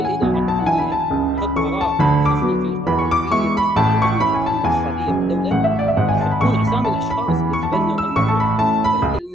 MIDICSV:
0, 0, Header, 1, 2, 480
1, 0, Start_track
1, 0, Key_signature, 3, "major"
1, 0, Tempo, 440205
1, 1193, Time_signature, 4, 2, 24, 8
1, 10018, End_track
2, 0, Start_track
2, 0, Title_t, "Upright piano"
2, 0, Program_c, 0, 0
2, 51, Note_on_c, 0, 80, 62
2, 235, Note_on_c, 0, 47, 70
2, 243, Note_on_c, 0, 35, 60
2, 333, Note_off_c, 0, 80, 0
2, 369, Note_on_c, 0, 83, 51
2, 512, Note_off_c, 0, 83, 0
2, 526, Note_on_c, 0, 81, 75
2, 620, Note_off_c, 0, 81, 0
2, 642, Note_off_c, 0, 47, 0
2, 643, Note_on_c, 0, 78, 58
2, 647, Note_off_c, 0, 35, 0
2, 722, Note_on_c, 0, 52, 42
2, 723, Note_on_c, 0, 62, 38
2, 725, Note_on_c, 0, 80, 85
2, 728, Note_off_c, 0, 78, 0
2, 731, Note_on_c, 0, 64, 44
2, 855, Note_on_c, 0, 83, 61
2, 859, Note_off_c, 0, 80, 0
2, 984, Note_off_c, 0, 52, 0
2, 984, Note_off_c, 0, 62, 0
2, 990, Note_off_c, 0, 64, 0
2, 994, Note_off_c, 0, 83, 0
2, 1001, Note_on_c, 0, 81, 76
2, 1206, Note_on_c, 0, 37, 56
2, 1206, Note_on_c, 0, 49, 66
2, 1406, Note_off_c, 0, 81, 0
2, 1500, Note_on_c, 0, 83, 72
2, 1608, Note_off_c, 0, 37, 0
2, 1608, Note_off_c, 0, 49, 0
2, 1658, Note_off_c, 0, 83, 0
2, 1697, Note_on_c, 0, 61, 34
2, 1698, Note_on_c, 0, 52, 39
2, 1702, Note_on_c, 0, 69, 52
2, 1706, Note_on_c, 0, 85, 86
2, 1930, Note_off_c, 0, 85, 0
2, 1954, Note_off_c, 0, 61, 0
2, 1955, Note_off_c, 0, 52, 0
2, 1958, Note_off_c, 0, 69, 0
2, 1971, Note_on_c, 0, 81, 88
2, 2133, Note_off_c, 0, 81, 0
2, 2171, Note_on_c, 0, 38, 72
2, 2180, Note_on_c, 0, 83, 92
2, 2181, Note_on_c, 0, 50, 81
2, 2407, Note_off_c, 0, 83, 0
2, 2459, Note_on_c, 0, 86, 90
2, 2571, Note_off_c, 0, 38, 0
2, 2577, Note_off_c, 0, 50, 0
2, 2637, Note_on_c, 0, 54, 49
2, 2640, Note_on_c, 0, 59, 50
2, 2650, Note_on_c, 0, 66, 48
2, 2856, Note_off_c, 0, 86, 0
2, 2900, Note_off_c, 0, 54, 0
2, 2902, Note_off_c, 0, 59, 0
2, 2909, Note_off_c, 0, 66, 0
2, 3124, Note_on_c, 0, 52, 73
2, 3125, Note_on_c, 0, 40, 70
2, 3127, Note_on_c, 0, 83, 86
2, 3256, Note_on_c, 0, 85, 71
2, 3260, Note_off_c, 0, 83, 0
2, 3394, Note_off_c, 0, 85, 0
2, 3395, Note_on_c, 0, 86, 106
2, 3527, Note_off_c, 0, 40, 0
2, 3527, Note_off_c, 0, 52, 0
2, 3563, Note_off_c, 0, 86, 0
2, 3610, Note_on_c, 0, 56, 47
2, 3614, Note_on_c, 0, 85, 103
2, 3616, Note_on_c, 0, 59, 47
2, 3616, Note_on_c, 0, 64, 52
2, 3843, Note_off_c, 0, 85, 0
2, 3869, Note_off_c, 0, 56, 0
2, 3873, Note_off_c, 0, 59, 0
2, 3873, Note_off_c, 0, 64, 0
2, 3893, Note_on_c, 0, 83, 101
2, 4054, Note_off_c, 0, 83, 0
2, 4099, Note_on_c, 0, 33, 66
2, 4102, Note_on_c, 0, 45, 82
2, 4105, Note_on_c, 0, 81, 104
2, 4330, Note_off_c, 0, 81, 0
2, 4382, Note_on_c, 0, 85, 96
2, 4496, Note_off_c, 0, 33, 0
2, 4497, Note_off_c, 0, 45, 0
2, 4538, Note_off_c, 0, 85, 0
2, 4579, Note_on_c, 0, 52, 41
2, 4584, Note_on_c, 0, 61, 46
2, 4585, Note_on_c, 0, 83, 101
2, 4592, Note_on_c, 0, 64, 47
2, 4708, Note_off_c, 0, 83, 0
2, 4737, Note_on_c, 0, 80, 59
2, 4836, Note_off_c, 0, 52, 0
2, 4839, Note_off_c, 0, 61, 0
2, 4845, Note_off_c, 0, 64, 0
2, 4855, Note_off_c, 0, 80, 0
2, 4867, Note_on_c, 0, 81, 85
2, 5022, Note_off_c, 0, 81, 0
2, 5056, Note_on_c, 0, 52, 63
2, 5063, Note_on_c, 0, 40, 71
2, 5065, Note_on_c, 0, 80, 78
2, 5454, Note_off_c, 0, 52, 0
2, 5457, Note_off_c, 0, 40, 0
2, 5535, Note_on_c, 0, 30, 57
2, 5537, Note_on_c, 0, 42, 61
2, 5867, Note_off_c, 0, 80, 0
2, 5886, Note_off_c, 0, 30, 0
2, 5887, Note_off_c, 0, 42, 0
2, 6003, Note_on_c, 0, 45, 55
2, 6008, Note_on_c, 0, 78, 81
2, 6013, Note_on_c, 0, 33, 62
2, 6140, Note_off_c, 0, 78, 0
2, 6151, Note_on_c, 0, 76, 69
2, 6282, Note_off_c, 0, 76, 0
2, 6311, Note_on_c, 0, 74, 69
2, 6359, Note_off_c, 0, 45, 0
2, 6365, Note_off_c, 0, 33, 0
2, 6391, Note_off_c, 0, 74, 0
2, 6413, Note_on_c, 0, 76, 62
2, 6492, Note_off_c, 0, 76, 0
2, 6504, Note_on_c, 0, 32, 51
2, 6509, Note_on_c, 0, 44, 58
2, 6509, Note_on_c, 0, 78, 69
2, 6631, Note_off_c, 0, 78, 0
2, 6636, Note_on_c, 0, 80, 63
2, 6764, Note_off_c, 0, 80, 0
2, 6771, Note_on_c, 0, 81, 68
2, 6852, Note_off_c, 0, 32, 0
2, 6855, Note_off_c, 0, 44, 0
2, 6861, Note_off_c, 0, 81, 0
2, 6884, Note_on_c, 0, 83, 66
2, 6968, Note_off_c, 0, 83, 0
2, 6979, Note_on_c, 0, 45, 59
2, 6988, Note_on_c, 0, 85, 89
2, 6993, Note_on_c, 0, 33, 55
2, 7211, Note_off_c, 0, 85, 0
2, 7275, Note_on_c, 0, 83, 76
2, 7375, Note_off_c, 0, 45, 0
2, 7384, Note_off_c, 0, 33, 0
2, 7427, Note_off_c, 0, 83, 0
2, 7464, Note_on_c, 0, 61, 38
2, 7465, Note_on_c, 0, 52, 37
2, 7465, Note_on_c, 0, 81, 80
2, 7466, Note_on_c, 0, 64, 37
2, 7690, Note_off_c, 0, 81, 0
2, 7719, Note_off_c, 0, 61, 0
2, 7720, Note_off_c, 0, 52, 0
2, 7721, Note_off_c, 0, 64, 0
2, 7745, Note_on_c, 0, 83, 89
2, 7935, Note_on_c, 0, 40, 67
2, 7937, Note_on_c, 0, 52, 62
2, 8140, Note_off_c, 0, 83, 0
2, 8214, Note_on_c, 0, 85, 81
2, 8304, Note_off_c, 0, 85, 0
2, 8318, Note_on_c, 0, 81, 65
2, 8334, Note_off_c, 0, 40, 0
2, 8335, Note_off_c, 0, 52, 0
2, 8405, Note_off_c, 0, 81, 0
2, 8412, Note_on_c, 0, 56, 40
2, 8414, Note_on_c, 0, 62, 40
2, 8423, Note_on_c, 0, 64, 46
2, 8423, Note_on_c, 0, 83, 84
2, 8649, Note_off_c, 0, 83, 0
2, 8671, Note_off_c, 0, 56, 0
2, 8673, Note_off_c, 0, 62, 0
2, 8679, Note_off_c, 0, 64, 0
2, 8702, Note_on_c, 0, 88, 85
2, 8859, Note_off_c, 0, 88, 0
2, 8897, Note_on_c, 0, 85, 93
2, 8898, Note_on_c, 0, 33, 57
2, 8899, Note_on_c, 0, 45, 66
2, 9026, Note_off_c, 0, 85, 0
2, 9033, Note_on_c, 0, 81, 68
2, 9158, Note_on_c, 0, 83, 86
2, 9164, Note_off_c, 0, 81, 0
2, 9296, Note_off_c, 0, 33, 0
2, 9297, Note_off_c, 0, 45, 0
2, 9326, Note_off_c, 0, 83, 0
2, 9358, Note_on_c, 0, 57, 47
2, 9365, Note_on_c, 0, 81, 92
2, 9370, Note_on_c, 0, 61, 47
2, 9372, Note_on_c, 0, 64, 47
2, 9599, Note_off_c, 0, 81, 0
2, 9621, Note_off_c, 0, 57, 0
2, 9630, Note_off_c, 0, 61, 0
2, 9631, Note_off_c, 0, 64, 0
2, 9643, Note_on_c, 0, 83, 102
2, 9834, Note_on_c, 0, 49, 83
2, 9837, Note_on_c, 0, 37, 78
2, 10018, Note_off_c, 0, 37, 0
2, 10018, Note_off_c, 0, 49, 0
2, 10018, Note_off_c, 0, 83, 0
2, 10018, End_track
0, 0, End_of_file